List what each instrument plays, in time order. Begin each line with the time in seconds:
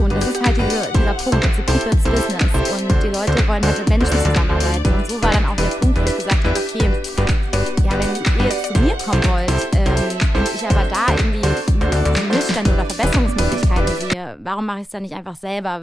Already playing: string section B3 G4 F#5, synth pluck G4
0.10 analog synth bass G1, grand piano D4 F#4 G4 B4, closed hi-hat
0.21 synth pluck G4, open hi-hat
0.35 synth pluck G4, closed hi-hat
0.45 synth pluck G4, kick, clap, closed hi-hat
0.59 analog synth bass G1, grand piano D4 F#4 G4 B4
0.70 open hi-hat
0.83 closed hi-hat
0.94 analog synth bass C2, string section C4, grand piano E4 G4 A4 C5, kick, closed hi-hat
1.16 string section A4, open hi-hat
1.32 analog synth bass C2, grand piano E4 G4 A4 C5, closed hi-hat
1.43 kick, clap, closed hi-hat
1.68 analog synth bass C2, grand piano E4 G4 A4 C5, open hi-hat
1.81 string section E5, closed hi-hat
1.92 kick, closed hi-hat
2.05 analog synth bass C2, grand piano E4 G4 A4 C5, closed hi-hat
2.16 open hi-hat
2.30 closed hi-hat
2.40 kick, clap, closed hi-hat
2.54 analog synth bass C2, grand piano E4 G4 A4 C5
2.65 open hi-hat
2.79 closed hi-hat
2.90 analog synth bass D2, grand piano D4 F#4 A4 C5, kick, closed hi-hat
3.12 string section F#4, open hi-hat
3.19 string section D5
3.27 analog synth bass D2, grand piano D4 F#4 A4 C5, closed hi-hat
3.38 kick, clap, closed hi-hat
3.63 analog synth bass D2, grand piano D4 F#4 A4 C5, open hi-hat
3.76 closed hi-hat
3.87 kick, closed hi-hat
4.01 analog synth bass D2, grand piano D4 F#4 A4 C5, closed hi-hat
4.12 analog synth bass D2, grand piano D4 F#4 A4 D5, open hi-hat
4.25 analog synth bass D2, grand piano D4 F#4 A4 D5, closed hi-hat
4.36 kick, clap, closed hi-hat
4.49 analog synth bass D2, grand piano D4 F#4 A4 C5
4.60 open hi-hat
4.74 closed hi-hat
4.85 analog synth bass E1, string section D4, grand piano D4 E4 G4 B4, kick, closed hi-hat, shaker
4.99 shaker
5.09 string section G4, open hi-hat, shaker
5.22 analog synth bass E1, grand piano D4 E4 G4 B4, closed hi-hat, shaker
5.33 kick, clap, closed hi-hat, shaker
5.48 shaker
5.58 analog synth bass E1, grand piano D4 E4 G4 B4, open hi-hat, shaker
5.71 string section E5, closed hi-hat, shaker
5.82 kick, closed hi-hat, shaker
5.96 analog synth bass E1, grand piano D4 E4 G4 B4, closed hi-hat, shaker
6.07 synth pluck B4, open hi-hat, shaker
6.20 closed hi-hat, shaker
6.31 kick, clap, closed hi-hat, shaker
6.44 analog synth bass E2, grand piano D4 E4 G4 B4, shaker
6.55 synth pluck G4, open hi-hat, shaker
6.69 closed hi-hat, shaker
6.80 analog synth bass G1, string section B3, grand piano D4 F#4 G4 B4, synth pluck B4, kick, closed hi-hat, shaker
6.94 shaker
7.04 open hi-hat, shaker
7.13 string section F#5
7.18 analog synth bass G1, grand piano D4 F#4 G4 B4, closed hi-hat, shaker
7.28 kick, clap, closed hi-hat, shaker
7.43 shaker
7.53 analog synth bass G1, grand piano D4 F#4 G4 B4, synth pluck D5, open hi-hat, shaker
7.66 closed hi-hat, shaker
7.77 kick, closed hi-hat, shaker
7.91 analog synth bass G1, grand piano D4 F#4 G4 B4, closed hi-hat, shaker
8.02 open hi-hat, shaker
8.15 closed hi-hat, shaker
8.26 kick, clap, closed hi-hat, shaker
8.39 analog synth bass G2, grand piano D4 F#4 G4 B4, shaker
8.51 synth pluck D5, open hi-hat, shaker
8.64 synth pluck D5, closed hi-hat, shaker
8.75 analog synth bass C2, string section C4, grand piano E4 G4 A4 C5, kick, closed hi-hat, shaker
8.89 shaker
8.99 open hi-hat, shaker
9.13 analog synth bass C2, grand piano E4 G4 A4 C5, string section A4, closed hi-hat, shaker
9.23 kick, clap, closed hi-hat, shaker
9.38 shaker
9.48 analog synth bass C2, grand piano E4 G4 A4 C5, open hi-hat, shaker
9.57 string section E5
9.61 closed hi-hat, shaker
9.73 kick, closed hi-hat, shaker
9.86 analog synth bass C2, grand piano E4 G4 A4 C5, closed hi-hat, shaker
9.97 open hi-hat, shaker
10.10 closed hi-hat, shaker
10.21 kick, clap, closed hi-hat, shaker
10.35 analog synth bass C2, grand piano E4 G4 A4 C5, shaker
10.46 open hi-hat, shaker
10.59 closed hi-hat, shaker
10.70 analog synth bass D2, grand piano D4 F#4 A4 C5, kick, closed hi-hat, shaker
10.84 shaker
10.95 open hi-hat, shaker
11.08 analog synth bass D2, grand piano D4 F#4 A4 C5, string section F#4, closed hi-hat, shaker
11.18 kick, clap, closed hi-hat, shaker
11.33 shaker
11.43 analog synth bass D2, grand piano D4 F#4 A4 C5, string section D5, open hi-hat, shaker
11.57 open hi-hat, shaker
11.68 kick, closed hi-hat, swell, shaker
11.81 analog synth bass D2, grand piano D4 F#4 A4 C5, closed hi-hat, shaker
11.92 analog synth bass D2, grand piano D4 F#4 A4 D5, open hi-hat, shaker
12.05 analog synth bass D2, grand piano D4 F#4 A4 D5, closed hi-hat, shaker
12.16 snare, clap, closed hi-hat, shaker
12.30 grand piano D4 F#4 A4 C5, snare, shaker
12.41 open hi-hat, shaker
12.49 snare
12.54 closed hi-hat, shaker
12.65 analog synth bass E1, string section D4, grand piano D4 E4 G4 B4, analog synth pad D5, kick, closed hi-hat, ride, tambourine, shaker
12.79 shaker
12.89 open hi-hat, ride, tambourine, shaker
13.03 analog synth bass E1, grand piano D4 E4 G4 B4, closed hi-hat, tambourine, shaker
13.13 string section G4, kick, clap, closed hi-hat, ride, tambourine, shaker
13.28 high conga, shaker
13.38 analog synth bass E1, grand piano D4 E4 G4 B4, string section E5, open hi-hat, ride, tambourine, shaker
13.51 closed hi-hat, tambourine, high conga, shaker
13.63 kick, closed hi-hat, ride, tambourine, shaker
13.76 analog synth bass E1, grand piano D4 E4 G4 B4, closed hi-hat, shaker
13.87 synth pluck B4, open hi-hat, ride, tambourine, shaker
14.01 closed hi-hat, tambourine, shaker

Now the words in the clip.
Und das ist halt diese, dieser Punkt, it's a people's business. Und die Leute wollen halt mit Menschen zusammenarbeiten. Und so war dann auch der Punkt, wo ich gesagt habe, okay, ja, wenn ihr jetzt zu mir kommen wollt ähm, und ich aber da irgendwie so Missstände oder Verbesserungsmöglichkeiten sehe, warum mache ich es dann nicht einfach selber?